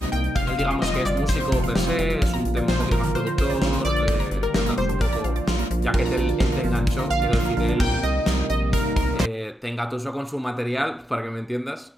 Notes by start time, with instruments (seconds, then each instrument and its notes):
Already playing: analog synth pad C3 G3 A#3 D#4, analog polysynth D#5
0.01 synth arpeggio sound C4, closed hi-hat
0.12 analog synth bass C2, synth arpeggio sound A#3, analog polysynth G5, closed hi-hat
0.24 closed hi-hat
0.35 analog synth bass F1, analog synth pad F3 F4, analog polysynth F5, synth arpeggio sound G6, kick, closed hi-hat
0.47 synth arpeggio sound C6, closed hi-hat
0.59 analog synth bass F1, analog polysynth F5, closed hi-hat
0.71 synth arpeggio sound F5, closed hi-hat
0.82 analog synth bass F1, synth arpeggio sound G4, analog polysynth D#5, snare
0.94 synth arpeggio sound C4, closed hi-hat
1.05 analog synth bass G1, synth arpeggio sound G3, analog polysynth D5, closed hi-hat
1.17 synth arpeggio sound F3, closed hi-hat
1.28 analog polysynth C5, synth arpeggio sound G6, kick, closed hi-hat
1.40 synth arpeggio sound C6, closed hi-hat
1.52 analog synth bass F1, synth arpeggio sound G5, kick, closed hi-hat
1.64 synth arpeggio sound F5, closed hi-hat
1.75 analog synth bass F1, synth arpeggio sound G4, snare
1.87 synth arpeggio sound C4, closed hi-hat
1.98 analog synth bass F1, synth arpeggio sound G3, closed hi-hat
2.10 closed hi-hat
2.22 analog synth bass A#1, analog synth pad D3 A#3, synth arpeggio sound F6, kick, closed hi-hat
2.34 synth arpeggio sound A#5, closed hi-hat
2.45 analog synth bass A#1, closed hi-hat
2.57 synth arpeggio sound D5, closed hi-hat
2.68 analog synth bass A#1, synth arpeggio sound F4, analog polysynth C5, snare
2.80 synth arpeggio sound A#3, closed hi-hat
2.91 analog synth bass G#1, synth arpeggio sound F3, analog polysynth A#4, kick, closed hi-hat
3.03 synth arpeggio sound D3, closed hi-hat
3.15 analog polysynth C5, synth arpeggio sound F6, closed hi-hat
3.27 synth arpeggio sound A#5, closed hi-hat
3.38 analog synth bass A#1, analog polysynth C5, synth arpeggio sound F5, kick, closed hi-hat
3.50 synth arpeggio sound D5, closed hi-hat
3.61 analog synth bass A#1, synth arpeggio sound F4, snare
3.73 synth arpeggio sound A#3, closed hi-hat
3.85 analog synth bass A#1, synth arpeggio sound F3, analog polysynth D5, closed hi-hat
3.96 closed hi-hat
4.08 analog synth bass G1, analog synth pad G3 G4, synth arpeggio sound G6, kick, closed hi-hat
4.20 synth arpeggio sound A#5, closed hi-hat
4.31 analog synth bass G1, closed hi-hat
4.43 analog polysynth A#4, synth arpeggio sound D5, closed hi-hat
4.54 analog synth bass G1, synth arpeggio sound G4, snare
4.66 synth arpeggio sound A#3, closed hi-hat
4.78 analog synth bass F1, synth arpeggio sound G3, analog polysynth C5, closed hi-hat
4.89 synth arpeggio sound D3, closed hi-hat
5.01 analog synth bass A#1, analog synth pad F3 F4, analog polysynth D5, synth arpeggio sound F6, kick, closed hi-hat
5.12 synth arpeggio sound A#5, closed hi-hat
5.24 analog synth bass A#1, synth arpeggio sound F5, closed hi-hat
5.36 synth arpeggio sound D5, closed hi-hat
5.47 analog synth bass A#1, synth arpeggio sound F4, snare
5.59 synth arpeggio sound A#3, closed hi-hat
5.71 analog synth bass A#1, synth arpeggio sound F3, closed hi-hat
5.82 closed hi-hat
5.94 analog synth bass A#1, analog synth pad D3 F3 A#3 F4, synth keys D4 F4 A#4, synth arpeggio sound F6, kick, crash
6.06 synth arpeggio sound A#5, closed hi-hat
6.17 analog synth bass A#1, synth arpeggio sound F5, closed hi-hat
6.29 synth arpeggio sound D5, closed hi-hat
6.40 analog synth bass A#1, synth arpeggio sound F4, kick, snare
6.52 synth arpeggio sound A#3, closed hi-hat
6.64 analog synth bass G#1, synth arpeggio sound F3, open hi-hat
6.75 closed hi-hat
6.87 kick, closed hi-hat
6.99 synth arpeggio sound A#5, closed hi-hat
7.10 analog synth bass A#1, synth arpeggio sound F5, analog polysynth F5, closed hi-hat
7.22 synth arpeggio sound D5, closed hi-hat
7.33 analog synth bass A#1, synth arpeggio sound F4, kick, snare
7.45 synth arpeggio sound A#3, closed hi-hat
7.57 analog synth bass A#1, synth arpeggio sound F3, synth keys D4 F4 A#4, open hi-hat
7.68 synth arpeggio sound D3, closed hi-hat
7.80 analog synth bass C2, analog synth pad C3 G3 A#3 D#4, synth keys C4 D#4 G4 A#4, analog polysynth G5, kick, crash
8.03 analog synth bass C2, analog polysynth D#5, closed hi-hat
8.26 analog synth bass C2, snare, closed hi-hat
8.50 analog synth bass A#1, analog polysynth D#5, closed hi-hat
8.73 analog polysynth A#4, kick, closed hi-hat
8.96 analog synth bass C2, analog polysynth A#4, kick, closed hi-hat
9.19 analog synth bass C2, analog polysynth C5, snare, clap, closed hi-hat